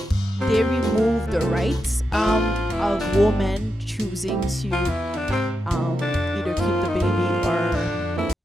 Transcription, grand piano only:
0.83 0.96 G3 medium
0.83 0.97 A#3 medium
0.83 0.96 D4 medium
0.83 0.97 F4 medium
0.83 0.97 A4 medium
1.41 1.66 G3 medium
1.41 1.67 A#3 medium
1.41 1.67 D4 medium
1.41 1.67 F4 medium
1.41 1.68 A4 medium
2.27 2.53 A3 medium
2.27 2.53 B3 medium
2.27 2.53 D4 medium
2.27 2.53 F4 medium
2.27 2.54 A4 medium
3.13 3.39 G#3 medium
3.13 3.39 C4 medium
3.13 3.40 D4 medium
3.13 3.40 E4 medium
3.13 3.40 G4 medium
4.28 4.41 G3 medium
4.28 4.41 A3 medium
4.28 4.41 C4 medium
4.28 4.42 E4 medium
4.28 4.42 G4 medium
5.72 5.98 F#3 medium
5.72 5.98 A#3 medium
5.72 5.98 C4 medium
5.72 5.98 D#4 medium
5.72 5.98 F4 medium
6.58 6.84 F#3 medium
6.58 6.84 A#3 soft
6.58 6.84 C4 medium
6.58 6.84 D#4 soft
6.58 6.85 F4 medium
7.02 7.67 F3 medium
7.02 7.67 A#3 medium
7.02 7.68 C4 medium
7.02 7.68 D4 medium
7.02 7.68 A4 medium
8.16 8.29 F3 medium
8.16 8.29 A#3 medium
8.16 8.29 C4 medium
8.16 8.30 D4 medium
8.16 8.30 A4 medium

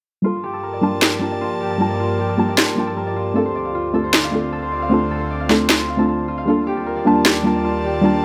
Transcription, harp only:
0.24 0.82 F4 medium
0.44 1.02 G4 loud
0.53 0.69 A4 medium
0.63 1.18 A#4 medium
0.73 1.31 D5 medium
0.83 1.41 F4 medium
1.02 1.60 G4 loud
1.12 1.27 A4 medium
1.21 1.76 A#4 medium
1.31 1.89 D5 medium
1.41 1.99 F4 medium
1.61 2.19 G4 medium
1.70 1.86 A4 medium
1.80 2.35 A#4 medium
1.90 2.48 D5 medium
2.00 2.58 F4 medium
2.19 2.77 G4 loud
2.29 2.44 A4 medium
2.38 2.93 A#4 medium
2.48 3.06 D5 medium
2.58 3.16 F4 medium
2.77 5.13 G4 medium
2.87 3.03 A4 medium
2.97 3.42 A#4 medium
3.07 3.55 D5 medium
3.16 3.74 F4 medium
3.36 3.94 A4 loud
3.46 4.03 C5 medium
3.55 4.13 D5 medium
3.65 4.23 F5 medium
3.75 4.33 F4 medium
3.94 4.52 A4 loud
4.04 4.62 C5 medium
4.14 4.72 D5 medium
4.23 4.81 F5 medium
4.33 4.91 F4 medium
4.52 5.11 A4 loud
4.62 5.20 C5 medium
4.72 5.30 D5 medium
4.82 5.40 F5 medium
4.91 5.50 F4 medium
5.11 5.69 A4 loud
5.21 5.79 C5 medium
5.30 6.96 D5 medium
5.40 5.89 F5 medium
5.50 6.28 F4 medium
5.69 6.76 A4 loud
5.79 7.77 C5 medium
5.89 6.37 F5 medium
5.99 6.08 A5 medium
6.09 6.92 A5 medium
6.28 6.47 F4 medium
6.38 8.04 F5 medium
6.47 7.05 F4 medium
6.67 7.25 G4 loud
6.77 6.92 A4 medium
6.86 7.41 A#4 medium
6.96 7.54 D5 medium
7.06 7.64 F4 medium
7.25 7.84 G4 loud
7.35 7.51 A4 medium
7.45 8.00 A#4 medium
7.55 8.13 D5 medium
7.64 8.22 F4 medium
7.84 8.25 G4 loud
7.94 8.09 A4 medium
8.03 8.25 A#4 medium
8.13 8.25 D5 medium

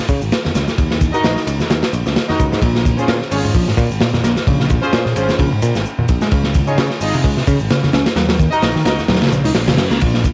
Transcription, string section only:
1.14 1.23 D#4 medium
1.14 1.23 F#4 medium
1.14 1.23 A#4 medium
1.14 1.23 D#5 loud
2.29 2.35 D#4 medium
2.29 2.35 F#4 medium
2.29 2.35 A#4 medium
2.29 2.35 D#5 medium
2.98 3.04 C#4 medium
2.98 3.04 F4 medium
2.98 3.04 G#4 medium
2.98 3.04 C5 medium
3.31 3.39 C#4 medium
3.31 3.39 F4 medium
3.31 3.39 G#4 medium
3.31 3.39 C#5 medium
4.83 4.92 C#4 medium
4.83 4.92 F4 medium
4.83 4.92 G#4 medium
4.83 4.92 C5 loud
5.16 5.24 C#4 medium
5.16 5.24 F4 medium
5.16 5.24 G#4 medium
5.16 5.24 C5 medium
6.68 6.74 D#4 medium
6.68 6.74 F4 medium
6.68 6.74 G#4 medium
6.68 6.74 C#5 medium
7.01 7.08 D#4 medium
7.01 7.08 F4 medium
7.01 7.08 G#4 medium
7.01 7.08 D#5 medium
8.52 8.62 D#4 loud
8.52 8.62 F#4 medium
8.52 8.62 A#4 medium
8.52 8.62 D#5 loud
8.86 8.93 D#4 medium
8.86 8.93 F#4 medium
8.86 8.93 A#4 medium
8.86 8.93 D#5 medium

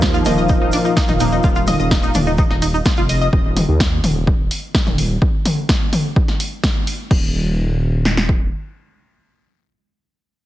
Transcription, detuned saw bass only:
0.00 0.21 D#2 medium
0.26 0.56 D#1 medium
0.62 0.70 D#1 medium
1.09 1.39 D#1 medium
1.44 1.74 D#1 medium
1.80 2.10 D#1 medium
2.15 2.45 D#1 medium
2.50 2.81 D#1 medium
2.98 3.28 F1 medium
3.33 3.63 D#1 loud
3.69 3.99 D#2 medium
4.04 4.34 D#1 medium
4.39 4.48 D#1 medium
4.87 5.17 D#1 loud
7.11 8.49 D#1 loud

